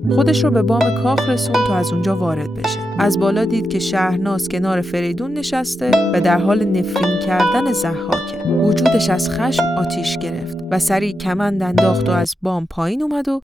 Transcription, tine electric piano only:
0.03 2.93 A2 medium
0.03 2.94 A3 medium
0.07 2.95 C4 medium
0.07 2.96 G4 medium
0.07 2.97 B4 medium
2.96 5.86 F3 medium
2.96 5.87 C4 medium
3.00 5.88 E4 medium
3.00 5.89 G4 medium
3.00 5.90 A4 medium
5.89 8.42 G3 medium
5.89 8.43 D4 medium
5.89 8.44 E4 medium
5.94 8.45 A4 medium
5.94 8.46 B4 medium
8.45 11.35 E3 medium
8.45 11.36 B3 medium
8.45 11.37 F4 medium
8.51 11.38 G#4 medium
8.51 8.57 C5 medium
8.59 11.42 D5 medium
11.74 12.24 A2 medium
11.74 12.24 A3 medium
11.74 12.24 C4 medium
11.80 12.24 G4 medium
11.80 12.24 B4 medium

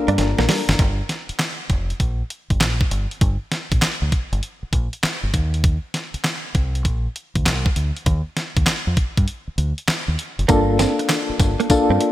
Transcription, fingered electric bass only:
0.08 0.15 G2 loud
0.19 0.33 G1 loud
0.39 0.46 A#1 medium
0.69 0.76 G1 medium
0.79 1.01 G1 loud
1.29 muted fingered electric bass stroke soft
1.70 1.91 F1 medium
2.00 2.22 A#1 medium
2.50 2.58 G1 medium
2.61 2.82 A#1 medium
2.91 3.05 G1 medium
3.21 3.36 G1 loud
3.72 3.79 A#1 medium
4.02 4.09 D2 medium
4.32 4.40 G1 medium
4.63 muted fingered electric bass stroke soft
4.73 4.87 A#1 medium
5.03 muted fingered electric bass stroke soft
5.23 5.31 G1 medium
5.34 5.77 D#2 loud
6.14 muted fingered electric bass stroke soft
6.55 6.85 C2 medium
6.85 7.07 A#1 medium
7.36 7.48 D2 medium
7.46 7.67 C2 medium
7.76 7.90 D2 medium
8.06 8.21 D#2 loud
8.57 8.64 D#2 medium
8.87 8.94 F2 medium
9.18 9.25 G2 medium
9.48 muted fingered electric bass stroke soft
9.58 9.72 D2 medium
9.88 muted fingered electric bass stroke soft
10.08 10.15 D#2 medium
10.39 10.46 F#1 medium
10.49 10.85 G1 loud
11.29 muted fingered electric bass stroke soft
11.40 11.54 G1 loud
11.70 muted fingered electric bass stroke soft
11.90 11.97 G2 loud

